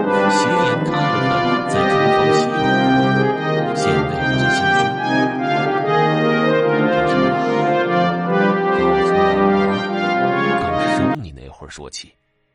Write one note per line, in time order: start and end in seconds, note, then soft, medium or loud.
0.02 0.28 G2 medium
0.02 0.28 G3 medium
0.02 0.73 D4 medium
0.02 0.74 B4 medium
0.44 0.62 F2 medium
0.44 0.62 F3 medium
0.64 0.82 D#2 medium
0.64 0.82 D#3 medium
0.86 1.04 D2 medium
0.86 1.04 D3 medium
0.86 1.57 F4 medium
0.86 1.57 D5 medium
1.06 1.24 C2 medium
1.06 1.24 C3 medium
1.27 1.52 B1 medium
1.27 1.52 B2 medium
1.68 1.86 C2 medium
1.68 1.86 C3 medium
1.68 2.39 G4 medium
1.68 2.39 D#5 medium
1.88 2.06 D2 medium
1.88 2.06 D3 medium
2.09 2.35 D#2 medium
2.09 2.35 D#3 medium
2.50 3.21 C2 medium
2.50 3.21 C3 medium
2.50 2.68 D#4 medium
2.50 3.21 G5 medium
2.71 2.89 F4 medium
2.92 3.10 G4 medium
3.13 3.30 G#4 medium
3.33 3.59 D#2 medium
3.33 3.59 D#3 medium
3.33 3.51 D#4 medium
3.33 3.59 D#5 medium
3.54 3.72 F4 medium
3.75 4.00 D2 medium
3.75 4.00 D3 medium
3.75 4.00 G4 medium
3.75 4.00 F5 medium
4.16 4.41 C2 medium
4.16 4.41 C3 medium
4.16 4.33 D#4 medium
4.16 4.86 G5 medium
4.36 4.54 F4 medium
4.56 4.82 A#1 soft
4.56 4.82 A#2 soft
4.56 4.82 G4 medium
4.98 5.24 C2 medium
4.98 5.23 C3 medium
4.98 5.24 D#4 medium
4.98 5.24 G#5 medium
5.39 5.65 D2 medium
5.39 5.65 D3 medium
5.39 5.57 F4 medium
5.39 5.65 F5 medium
5.59 5.77 G4 medium
5.80 6.51 D#2 soft
5.80 6.51 D#3 medium
5.80 6.06 G#4 medium
5.80 6.51 D#5 medium
6.21 6.39 A#4 medium
6.42 6.59 C5 medium
6.61 6.87 D2 medium
6.61 6.87 D3 medium
6.61 8.02 F4 medium
6.61 6.79 A#4 medium
6.81 6.99 C5 medium
7.02 7.27 C2 medium
7.02 7.27 C3 medium
7.02 7.27 D5 medium
7.43 7.68 D2 medium
7.43 7.68 D3 medium
7.43 7.61 A#4 medium
7.64 7.81 C5 medium
7.84 8.09 F2 medium
7.84 8.09 F3 medium
7.84 8.09 D5 medium
8.25 8.50 G2 medium
8.25 8.50 G3 medium
8.25 9.65 G4 medium
8.25 8.50 B4 medium
8.65 8.90 F2 medium
8.65 8.90 F3 medium
8.65 8.83 C5 medium
8.86 9.03 D5 medium
9.07 9.76 G2 medium
9.07 9.76 G3 medium
9.07 9.32 D#5 medium
9.46 9.64 F5 medium
9.68 9.85 G5 medium
9.88 10.05 A#1 medium
9.88 10.05 A#2 medium
9.88 10.57 F4 medium
9.88 10.13 F5 medium
10.08 10.25 C2 medium
10.08 10.25 C3 medium
10.28 10.53 C#2 medium
10.28 10.53 C#3 medium
10.28 10.53 C#5 medium
10.68 10.86 A#1 medium
10.68 10.86 A#2 medium
10.68 11.15 D#4 medium
10.68 10.93 D#5 medium
10.88 11.06 C2 medium
10.88 11.06 C3 medium
11.09 11.15 C#2 medium
11.09 11.15 C#3 medium
11.09 11.15 F5 medium